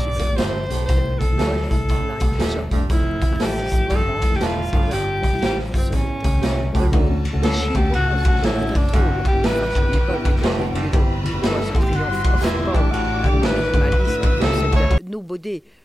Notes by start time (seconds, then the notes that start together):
Already playing: B1 G2 D5
0.19 A3 C4 G4, kick, closed hi-hat, muted conga
0.28 A1, high conga
0.36 G1 A2 G4 C5 E5, snare, closed hi-hat
0.53 high conga
0.69 B1 A2 A3 C4 G4, closed hi-hat, muted conga, low conga
0.86 C2 C3 A3 C4 C5, kick, closed hi-hat, muted conga, low conga
0.90 E4
1.18 A4, kick, closed hi-hat, muted conga, high conga
1.30 C2 A3 C4 E4
1.38 D2 G4 A4 E5, snare, closed hi-hat, high conga
1.53 snare, high conga
1.69 C2 A3 C4 E4 A4, kick, closed hi-hat, muted conga
1.88 A2, kick, closed hi-hat, muted conga, high conga
2.20 B1 A3 C4 G4, kick, closed hi-hat
2.30 C2, snare, high conga
2.39 D#1 G4 A4 E5, snare, closed hi-hat
2.56 high conga
2.71 E1 G2 A3 C4 D4, kick, closed hi-hat, muted conga, low conga
2.89 F1 F2 F3 A3 E4, kick, closed hi-hat, low conga
3.21 kick, closed hi-hat, muted conga, high conga
3.31 E1 F3 A3 E4
3.40 A1 F4 G4 A4 E5, snare, closed hi-hat, high conga
3.56 snare, high conga
3.72 A1 F3 A3 E4, kick, closed hi-hat, muted conga
3.90 G1 G2, kick, closed hi-hat, high conga
3.95 A4
4.22 F3 A3 E4, kick, closed hi-hat, muted conga
4.32 F1, snare, high conga
4.36 G4
4.41 E1 A2 F4 A4 E5, snare, closed hi-hat
4.45 F4
4.57 high conga
4.72 G1 A2 G3 C4 E4, kick, open hi-hat, muted conga, low conga
4.79 F4
4.91 G1 G2 G4, closed hi-hat, muted conga, low conga
5.23 kick, closed hi-hat, high conga
5.32 B1 G3 C4 E4
5.42 A1 G4 C5 F5, snare, closed hi-hat, high conga
5.57 snare, high conga
5.73 G1 G3 C4 F4, kick, closed hi-hat
5.77 C4
5.92 A1 E2 C#4, kick, closed hi-hat, muted conga, high conga
6.23 C#2 A3 C#4 G4, kick, closed hi-hat
6.35 high conga
6.42 C2 G4 C#5 E5, snare, closed hi-hat
6.60 high conga
6.73 C#2 A2 A3 C#4 G4, kick, closed hi-hat, muted conga, low conga
6.92 D2 A3 C#4 D4 F#4 A4 A5, kick, ride, low conga
7.25 ride, high conga
7.33 C#2 A3 C#4 D4 F#4
7.42 D2 A4 C#5 F#5, snare, ride, muted conga
7.58 snare, high conga
7.74 D2 A3 C#4 D4 F#4 G4, kick, ride, low conga
7.93 C#2 F#4, ride, high conga
8.09 A3 C#4 D4 F#4
8.25 F#4, kick, ride, muted conga
8.34 B1, snare, high conga
8.43 A1 E4 A4 C#5 F#5, snare, ride
8.59 A3 C#4 D4 F#4, high conga
8.75 F#1 D4, kick, open hi-hat, ride, low conga
8.91 G1 G2 B3 D4 E4 F#4 G4 G5, kick, hi-hat pedal, ride, low conga
9.24 G4, kick, ride, high conga
9.33 G1 B3 D4 E4 G4
9.42 A1 G4 B4 E5, snare, ride, muted conga
9.57 snare, high conga
9.74 G1 B3 D4 E4 G4, kick, ride, muted conga, low conga
9.92 kick, ride, high conga
10.08 B3 D4 E4 G4, muted fingered electric bass stroke
10.25 F#1, kick, ride, muted conga
10.33 snare, high conga
10.43 F1 A2 G4 B4 E5, snare, ride, muted conga
10.58 B3 D4 E4 F#4, high conga
10.73 F#1 G2, ride, muted conga, low conga
10.91 G1 C3 B3 C4 E4 G4 B4 B5, kick, ride, muted conga, low conga
11.24 ride, muted conga, high conga
11.33 F#1 B3 C4 E4 G4
11.42 G1 G4 B4 E5, snare, ride, muted conga
11.46 A4
11.57 snare, high conga
11.73 A1 B3 C4 E4 G4 C5 C6, kick, ride, muted conga, low conga
11.79 G4
11.92 G1 F#4, ride, muted conga, high conga
12.08 G3 C4 E4 G4
12.24 F#4, kick, ride, muted conga
12.33 F#1, snare, high conga
12.41 E1 E4 G4 B4 E5, snare, ride
12.58 B3 C4 E4 G4, high conga
12.73 A1 A3 D4 E4 G4 D5 E5 D6, kick, ride, low conga
12.92 A1 A2 F#4, ride, low conga
13.24 G4, kick, ride, muted conga, high conga
13.32 B1 A3 D4 E4 G4
13.40 A1 G4 D5 E5, snare, ride, muted conga
13.45 B4
13.57 snare, high conga
13.72 G1 A3 D4 E4 G4, kick, ride, muted conga, low conga
13.90 E5 E6, kick, ride, high conga
14.06 A3 D4 E4 F#4, muted fingered electric bass stroke
14.23 A1, kick, ride
14.33 high conga
14.40 C#2 B2 G4 A4 D5 E5, snare, ride
14.56 A3 D4 E4 G4, high conga
14.72 A2 C#5, kick, ride, low conga
14.82 D2
14.90 D2 A3 C#4 D4 F#4 A4 C#6, kick, ride, low conga